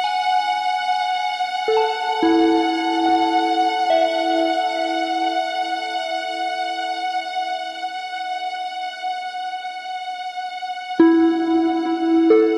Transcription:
Already playing: F#5
0.04 G#5
1.68 A4
1.77 A5
2.23 E4
3.06 F#5
3.90 E5
11.00 E4
12.30 A4

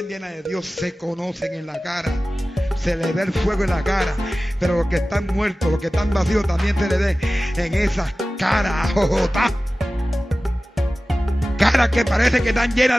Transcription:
0.45 A#4
0.78 A#4
1.42 C#5
1.74 D#5
2.06 F#1 A#3 C#4 F#4 A#4, kick, shaker
2.25 high woodblock, shaker
2.39 closed hi-hat, cabasa, shaker
2.57 F#1 C#5, kick, shaker
2.71 cross-stick, high woodblock, shaker
2.89 shaker
3.03 A#3 C#4 F#4 A#4, cross-stick, closed hi-hat, cabasa, shaker
3.21 shaker
3.35 F1 A3 C4 F4 A4, kick, high woodblock, shaker
3.54 cross-stick, shaker
3.68 A3 C4 F4, kick, closed hi-hat, cabasa, high woodblock, shaker
3.86 F#1 G#4, cross-stick, shaker
4.00 A4, clap, shaker
4.18 A3 C4 F4, high woodblock, shaker
4.32 F1, cross-stick, closed hi-hat, cabasa, shaker
4.50 shaker
4.64 A#1 A#3 C#4 F4 C#5, kick, shaker
4.82 high woodblock, shaker
4.97 C#5, closed hi-hat, cabasa, shaker
5.15 A#1 G#4, kick, shaker
5.29 cross-stick, high woodblock, shaker
5.47 shaker
5.61 C2 A#3 C#4 F4 A#4, closed hi-hat, cabasa, shaker
5.79 shaker
5.94 C#2 G#3 C#4 F4 A#4, kick, high woodblock, shaker
6.12 cross-stick, shaker
6.26 G#3 C#4 F4, kick, closed hi-hat, cabasa, high woodblock, shaker
6.44 C#2, cross-stick, shaker
6.58 clap, shaker
6.76 G#3 C#4 F4, high woodblock, shaker
6.90 C#2 G#4, closed hi-hat, cabasa, shaker
7.09 shaker
7.23 F#1 A#3 C#4 F#4 A#4, kick, shaker
7.41 high woodblock, shaker
7.55 closed hi-hat, cabasa, shaker
7.73 F#1 C#5, kick, shaker
7.87 cross-stick, high woodblock, shaker
8.05 shaker
8.19 A#3 C#4 F#4 A#4, cross-stick, closed hi-hat, cabasa, shaker
8.38 shaker
8.52 F1 A3 C4 F4 C5, kick, high woodblock, shaker
8.70 cross-stick, shaker
8.84 A3 C4 F4, kick, closed hi-hat, cabasa, high woodblock, shaker
9.02 F#1 A4, cross-stick, shaker
9.16 C5, clap, shaker
9.34 A3 C4 F4, high woodblock, shaker
9.48 F1, cross-stick, closed hi-hat, cabasa, shaker
9.67 shaker
9.81 A#1 A#3 C#4 F4 C#5, kick, shaker
9.99 high woodblock, shaker
10.13 C#5, closed hi-hat, cabasa, shaker
10.31 A#1 A#4, kick, shaker
10.45 cross-stick, high woodblock, shaker
10.63 shaker
10.77 C2 A#3 C#4 F4 C#5, kick, closed hi-hat, cabasa, shaker
10.96 shaker
11.10 C#2 G#3 C#4 F4 F5, kick, high woodblock, shaker
11.28 cross-stick, shaker
11.42 G#3 C#4 F4, kick, closed hi-hat, cabasa, high woodblock, shaker
11.60 C#2, cross-stick, shaker
11.74 C#5, snare, shaker
11.92 G#3 C#4 F4, snare, high woodblock, shaker
12.07 C#2 C#5, snare, closed hi-hat, cabasa, shaker
12.25 snare, shaker
12.39 F#1 A#3 C#4 F#4 A#4, kick, crash
12.57 high woodblock, shaker
12.71 closed hi-hat, cabasa, shaker

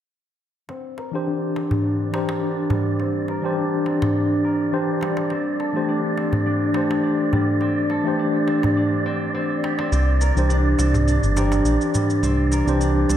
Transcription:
0.69 C4 D5, darbuka ka
0.98 A#4, darbuka ka
1.12 E3 D4 G4 C5
1.27 D4
1.56 C4, darbuka ka
1.71 darbuka dum
1.85 D4
2.11 E3 D4 G4 A#4, darbuka tek
2.15 C5
2.29 darbuka tek
2.43 D4
2.70 G3, darbuka dum
3.00 C4, darbuka ka
3.28 A#4, darbuka ka
3.42 E3 D4 G4 C5
3.58 D4
3.86 C4, darbuka ka
4.02 darbuka tek, darbuka dum
4.15 D4
4.44 A#4
4.72 E3 D4 G4 C5
5.01 G3, darbuka ka, darbuka tek
5.17 darbuka tek
5.30 C4, darbuka ka
5.60 A4, darbuka ka
5.73 E3 A3 D4 G4
5.77 C5
5.88 D4
6.17 C4, darbuka ka
6.33 darbuka dum
6.46 D4
6.73 E3 A3 D4 G4 A4 C5, darbuka tek
6.91 darbuka tek
7.04 D4
7.33 G3, darbuka dum
7.61 C4, darbuka ka
7.90 A4, darbuka ka
8.04 E3 A3 D4 G4 C5
8.19 D4
8.48 C4, darbuka ka
8.63 darbuka tek, darbuka dum
8.77 D4
9.06 C4
9.34 C4
9.63 G4, darbuka ka, darbuka tek
9.79 C4, darbuka tek
9.92 C2 C4, darbuka ka, shaker
10.21 A#4, darbuka ka, shaker
10.35 C2 E3 D4 G4 C5, shaker
10.50 D4, shaker
10.78 C2 C4, darbuka ka, shaker
10.94 darbuka dum, shaker
11.07 D4, shaker
11.23 G1, shaker
11.35 E3 D4 G4 A#4 C5, darbuka tek, shaker
11.52 darbuka tek, shaker
11.65 A#1 D4, shaker
11.81 shaker
11.94 G3, darbuka dum, shaker
12.10 shaker
12.23 C2 C4, darbuka ka, shaker
12.52 A#4, darbuka ka, shaker
12.65 C2 E3 D4 G4 C5, shaker
12.81 D4, shaker
13.09 C2 C4, darbuka ka, shaker

